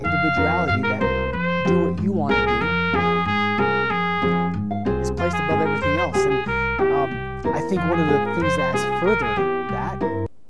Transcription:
<<
  \new Staff \with { instrumentName = "Trumpet" } { \time 4/4 \key f \minor \tempo 4 = 187 f''2 f''8 bes'8 c''4 | c''2 r4 bes'8 aes'8 | bes'4 aes'4 aes'4 bes'4 | aes'2 r2 |
f'8 aes'4 bes'8 c''8 c''8 aes'8 aes'8 | bes'4 g'2 r4 | f'8 aes'4 bes'8 c''8 c''8 aes'8 aes'8 | bes'8 aes'8 g'2 r4 | }
  \new Staff \with { instrumentName = "Nylon-string guitar" } { \time 4/4 \key f \minor << { r1 | r1 | r1 | r2 r8 f''8 c''4 |
r1 | r1 | r1 | r1 | } \\ { r4 <c' f' bes'>8 r4. <c' f' bes'>8 r8 | r4 <c' f' g'>8 r4. <c' f' aes'>8 r8 | r4 <c' f' aes'>8 r4. <c' f' aes'>8 r8 | r4 <c' f' aes'>8 r4. <c' f' aes'>8 r8 |
r4 <c' f' aes'>8 r4. <c' f' g'>8 r8 | r4 <c' e' g'>8 r4. <c' e' bes'>8 r8 | r4 <c' f' aes'>8 r4. <c' f' aes'>8 r8 | r4 <c' e' g'>8 r4. <c' e' bes'>8 r8 | } >> }
  \new Staff \with { instrumentName = "Upright bass" } { \clef bass \time 4/4 \key f \minor f,4 f,4 aes,4 c,4 | f,4 f,4 aes,4 c,4 | f,4 f,4 aes,4 c,4 | f,4 f,4 aes,4 c,4 |
f,4 aes,4 f,4 c,4 | c,4 e,4 c,4 e,4 | f,4 aes,4 f,4 c,4 | c,4 e,4 c,4 g,4 | }
>>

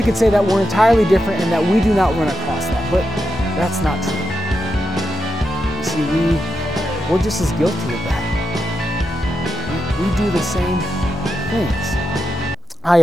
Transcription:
<<
  \new Staff \with { instrumentName = "Lead electric guitar" } { \time 4/4 \key a \major \tempo 4 = 134 r4. e''8 cis''8 a'4 fis'8~ | fis'4 e'4 e'2 | r8 c'''4 a''8 g''8 fis''8 e''8 d''8 | c''8 a'8 e'8 d'2 r8 |
r4. cis'''8 b''8 cis'''8 b''8 a''8 | fis''8 b''8 fis''8 e''8 cis''8 e''8 cis''8 b'8 | cis''8 r8 a''8 b''8 a''8 a''8 b''8 a''8 | }
  \new Staff \with { instrumentName = "Overdriven electric guitar" } { \time 4/4 \key a \major a,8 e8 a8 cis'8 a8 e8 cis'8 e'8 | e8 gis8 gis8 b8 gis8 e8 b8 fis8 | fis8 a8 a8 cis'8 a8 fis8 cis'8 fis'8 | d8 a8 a8 d'8 a8 d8 d'8 fis'8 |
a,8 e8 a8 cis'8 a8 e8 cis'8 e'8 | e8 gis8 gis8 b8 gis8 e8 b8 fis,8 | fis,8 cis8 fis8 a8 fis8 cis8 a8 cis'8 | }
  \new Staff \with { instrumentName = "Overdriven electric guitar" } { \time 4/4 \key a \major a,8 e8 a8 e'8 cis'8 a8 e'8 cis'8 | e,8 b,8 gis8 e'8 b8 gis8 e'8 fis,8 | fis,8 cis8 a8 fis'8 cis'8 a8 fis'8 cis'8 | d8 a8 a8 fis'8 d'8 a8 fis'8 d'8 |
a,8 e8 a8 e'8 cis'8 a8 e'8 cis'8 | e,8 b,8 gis8 e'8 b8 gis8 e'8 fis,8 | fis,8 cis8 a8 fis'8 cis'8 a8 fis'8 cis'8 | }
  \new Staff \with { instrumentName = "Picked electric bass" } { \clef bass \time 4/4 \key a \major a,8 a,4 a,8 a,2 | e,8 e,8 r8 e,8 b,,4. fis,8 | fis,8 fis,4 fis,8 fis,2 | d,8 d,8 r8 d,8 a,,8 e,,8 fis,,8 gis,,8 |
a,,8 a,,4 a,,8 a,,2 | e,,8 e,,8 r8 e,,8 b,,4. fis,,8 | fis,,8 fis,,4 fis,,8 fis,,2 | }
  \new DrumStaff \with { instrumentName = "Drums" } \drummode { \time 4/4 <hho bd>8 bd8 <hho sn>4 <hho bd>8 bd8 <hho sn>4 | <hho bd>8 bd8 <hho sn>4 <hho bd>8 bd8 <hho sn>8 bd8 | hho8 bd8 <hho sn>4 <hho bd>8 bd8 <hho sn>4 | <hho bd>8 bd8 <hho sn>4 <hho bd>4 <hho sn>4 |
<hho bd>8 bd8 <hho sn>4 <hho bd>8 bd8 <hho sn>4 | <hho bd>8 bd8 <hho sn>4 <hho bd>8 bd8 <hho sn>8 bd8 | hho8 bd8 <hho sn>4 <hho bd>8 bd8 <hho sn>4 | }
>>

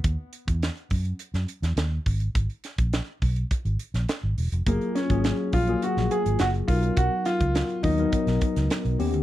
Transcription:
<<
  \new Staff \with { instrumentName = "Grand piano" } { \time 4/4 \key b \lydian \tempo 4 = 104 r1 | r1 | ais8 cis'4 eis'8 fis'8 gis'8 fis'8 eis'8 | fis'8 eis'4 dis'2 r8 | }
  \new Staff \with { instrumentName = "Tine electric piano" } { \time 4/4 \key b \lydian r1 | r1 | <fis ais eis' gis'>8 r16 <fis ais eis' gis'>8. r16 <fis ais eis' gis'>4. r16 <fis b dis' ais'>8~ | <fis b dis' ais'>4 r8 <fis b dis' ais'>16 <fis b dis' ais'>4. r16 <dis b cis' g'>8 | }
  \new Staff \with { instrumentName = "Fingered electric bass" } { \clef bass \time 4/4 \key b \lydian dis,16 r8 e,8 r16 fis,8 r16 fis,16 r16 e,16 dis,8 gis,,8 | gis,,16 r8 ais,,8 r16 b,,8 r16 gis,,16 r16 ais,,16 r16 gis,,16 e,,16 eis,,16 | fis,,16 r8 gis,,8 r16 ais,,8 r16 ais,,16 r16 gis,,16 fis,,8 b,,8 | b,,16 r8 cis,8 r16 dis,8 r16 b,,16 r16 cis,16 r16 b,,16 dis,16 d,16 | }
  \new DrumStaff \with { instrumentName = "Drums" } \drummode { \time 4/4 <hh bd>8 hh16 <hh bd>16 <hh sn>16 hh16 <hho bd>16 hh16 hh16 <hh sn>16 hh16 <hh sn>16 <hh sn>8 <hho bd>16 hh16 | <hh bd>16 hh16 <hh sn>16 <hh bd>16 <hh sn>8 <hho bd>16 hh16 <hh bd>16 hh16 hh16 <hh sn>16 <hh sn>8 hho16 hh16 | <hh bd>16 hh16 <hh sn>16 <hh bd>16 <hh sn>8 <hho bd>16 hh16 hh16 sn16 hh16 hh16 <hh sn>16 hh16 <hho bd>16 hh16 | <hh bd>8 <hh sn>16 <hh bd>16 <hh sn>16 hh16 <hho bd>16 hh16 <hh bd>16 <hh sn>16 <hh bd>16 <hh sn>16 <hh sn>16 hh16 hho16 hh16 | }
>>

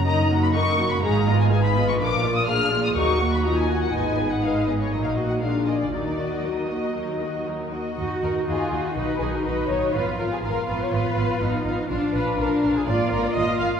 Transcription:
<<
  \new Staff \with { instrumentName = "Violin section" } { \time 4/4 \key ees \minor \tempo 4 = 123 bes''8. ces'''16 des'''8. ces'''16 bes''8. aes''16 aes''16 ces'''8 des'''16 | d'''8. ees'''16 f'''8. ees'''16 des'''8. ces'''16 bes''16 aes''8 ges''16 | aes''8. ges''16 f''8 ees''16 des''16 ees''16 f''8 ges''16 f''8 ees''16 d''16 | d''4 ees''2 r4 |
ees''8 ees''8 ees''8 ees''8 dis''8 dis''8 dis''8 dis''8 | f''8 f''8 f''8 f''8 f''8 f''8 f''8 f''8 | f''8 f''8 f''8 f''8 f''8 f''8 f''8 f''8 | }
  \new Staff \with { instrumentName = "Violin section" } { \time 4/4 \key ees \minor <bes' ees''>8 <ges' ges''>8 <bes' ees''>8 <ges' ges''>8 <aes' f''>8 <f' ees''>8 <aes' f''>8 <f' ees''>8 | <bes' f''>8 <f' d''>8 <bes' f''>8 <f' d''>8 <bes' ees''>8 <ges' ges''>8 <bes' ees''>8 <ges' ges''>8 | <ces'' ees''>8 <aes' ces''>8 <ces'' ees''>8 <aes' ces''>8 <ees' bes'>8 <ges' ees''>8 <f' bes'>8 <aes' d''>8 | <ees' bes'>8 <ges' ees''>8 <ees' bes'>8 <ges' ees''>8 <ees' bes'>8 <ges' ees''>8 <ees' bes'>8 <ges' ees''>8 |
r8 bes'8 aes'8. ges'16 b'8 aes'16 bes'16 b'8 des''8 | ces''8 bes'16 aes'16 bes'8 ces''16 des''16 ces''4. r8 | r8 ces''8 bes'8. aes'16 d''8 bes'16 d''16 ees''8 f''8 | }
  \new Staff \with { instrumentName = "French horn section" } { \time 4/4 \key ees \minor << { ees'4 bes'4 aes'4 ces''4 | bes'4 aes'4 ges'4 f'4 | ees'2. d'4 | ges'2.~ ges'8 r8 |
ges'1 | f'1 | d'2 f'2 | } \\ { r1 | r1 | r1 | r1 |
ees1 | f1~ | f2 bes2 | } >> }
  \new Staff \with { instrumentName = "Viola section" } { \time 4/4 \key ees \minor <ees ees'>8 <ges bes>8 <ees ees'>8 <ges bes>8 <aes ees'>8 <ces' f'>8 <aes ees'>8 <ces' f'>8 | <f d'>8 <bes f'>8 <f d'>8 <bes f'>8 <ges ees'>8 <bes ges'>8 <ges ees'>8 <bes ges'>8 | <aes ees'>8 ces'8 <aes ees'>8 ces'8 <ges ees'>8 <bes ges'>8 <aes d'>8 <bes f'>8 | <ges ees'>8 <bes ges'>8 <ges ees'>8 <bes ges'>8 <ges ees'>8 <bes ges'>8 <ges ees'>8 <bes ges'>8 |
<ees' ges'>8 <ees' ges'>8 <ees' ges'>8 <ees' ges'>8 <dis' fis'>8 <dis' fis'>8 <dis' fis'>8 <dis' fis'>8 | <ces' f'>8 <ces' f'>8 <ces' f'>8 <ces' f'>8 <ces' f'>8 <ces' f'>8 <ces' f'>8 <ces' f'>8 | <d' f'>8 <d' f'>8 <d' f'>8 <d' f'>8 <bes f'>8 <bes f'>8 <bes f'>8 <bes f'>8 | }
  \new Staff \with { instrumentName = "Cello section" } { \time 4/4 \key ees \minor fis,2 aes,2 | bes,2 ees,2 | aes,2 bes,2 | ees2.~ ees8 r8 |
ges'4 f'4 dis'2 | f'4 f'2 ees'4 | d'4 d'4 f'4 f'4 | }
  \new Staff \with { instrumentName = "Double bass section" } { \clef bass \time 4/4 \key ees \minor fis,,2 aes,,2 | bes,,2 ees,2 | aes,,2 bes,,2 | ees,2.~ ees,8 r8 |
ees,8 ees,8 ees,8 ees,8 b,,8 b,,8 b,,8 b,,8 | aes,,8 aes,,8 aes,,8 aes,,8 aes,,8 aes,,8 aes,,8 aes,,8 | bes,,8 bes,,8 bes,,8 bes,,8 aes,,8 aes,,8 aes,,8 aes,,8 | }
>>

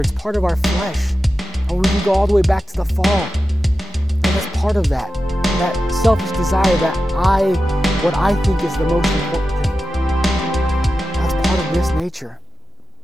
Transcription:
<<
  \new Staff \with { instrumentName = "Analog synth pad" } { \time 4/4 \key c \major \tempo 4 = 100 << { r1 | r1 | <f c' c''>1 | <d b b'>1 |
<e c' c''>1 | } \\ { r1 | r1 | a'1 | g'1~ |
g'1 | } >> }
  \new Staff \with { instrumentName = "Analog synth bass" } { \clef bass \time 4/4 \key c \major c,16 r16 c,16 c,16 c,16 r16 c,16 c,16 g,,16 r16 c,16 g,,16 c,16 r16 c,16 c,16 | d,16 r16 a,,16 d,16 d,16 r16 d,16 d,16 d,16 r16 d,16 d,16 d,16 r16 d,16 d,16 | f,,16 r16 f,,16 f,,16 f,,16 r16 f,,16 f,,16 f,16 r16 f,,16 c,16 f,,16 r16 f,,16 f,,16 | g,,16 r16 d,16 g,,16 g,,16 r16 g,,16 g,,16 g,,16 r16 g,,16 g,,16 g,,16 r16 g,,16 g,,16 |
c,16 r16 c,16 c,16 c,16 r16 c,16 c,16 g,,16 r16 c,16 g,,16 c,16 r16 c,16 c,16 | }
  \new DrumStaff \with { instrumentName = "Drums" } \drummode { \time 4/4 <hh bd>16 hh16 hh16 hh16 <hh sn>16 hh16 hh16 hh16 <hh bd>16 <hh sn>16 hh16 hh16 <hh sn>16 hh16 hh16 hh16 | <hh bd>16 hh16 hh16 hh16 <hh sn>16 hh16 hh16 hh16 <hh bd>16 <hh sn>16 hh16 hh16 <hh sn>16 hh16 hh16 hh16 | <hh bd>16 hh16 hh16 hh16 <hh sn>16 hh16 hh16 hh16 <hh bd>16 <hh sn>16 hh16 hh16 <hh sn>16 hh16 hh16 hh16 | <hh bd>16 hh16 hh16 hh16 <hh sn>16 hh16 hh16 hh16 <hh bd>16 <hh sn>16 hh16 hh16 <hh sn>16 hh16 hh16 hh16 |
<hh bd>16 hh16 hh16 hh16 <hh sn>16 hh16 hh16 hh16 <hh bd>16 <hh sn>16 hh16 hh16 <hh sn>16 hh16 hh16 hh16 | }
>>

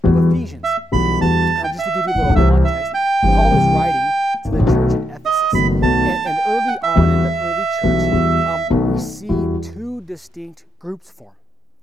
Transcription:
<<
  \new Staff \with { instrumentName = "Bandoneon" } { \time 4/4 \key e \minor \tempo 4 = 104 r4 e''8 b''8 a''8. g''16 e''8 fis''8 | e''8 e''8 g''2~ g''8 r8 | r4 dis''8 b''8 a''8. g''8. fis''16 e''16~ | e''2. r4 |
r1 | }
  \new Staff \with { instrumentName = "Grand piano" } { \clef bass \time 4/4 \key e \minor <e, e g b fis'>8 r4 <b,, b, e g b fis'>8 <e, e g b fis'>8 r4 r32 a,,32 ais,,32 b,,32 | <c, c e g c' g'>8 r4 <g,, g, e g c' g'>8 <c, c e g c' g'>8 r4 r32 gis,,32 a,,32 ais,,32 | <b,, b, dis a b fis'>8 r4 <fis,, fis, dis a b fis'>8 <b,, b, dis a b fis'>8 r4. | <e, e g b fis'>8 r4 <b,, b, e g b fis'>8 <e, e g b fis'>8 r8 <b,, b, dis a b fis'>8 r8 |
<e, g e' fis'>8 r2. r8 | }
  \new Staff \with { instrumentName = "Upright bass" } { \clef bass \time 4/4 \key e \minor e,16. r4 r32 b,,16. r32 e,16. r4 r16 a,,32 ais,,32 b,,32 | c,16. r4 r32 g,,16. r32 c,16. r4 r16 gis,,32 a,,32 ais,,32 | b,,16. r4 r32 fis,,16. r32 b,,16. r4. r32 | e,16. r4 r32 b,,16. r32 e,16. r8 r32 b,,16. r8 r32 |
e,8 r2. r8 | }
>>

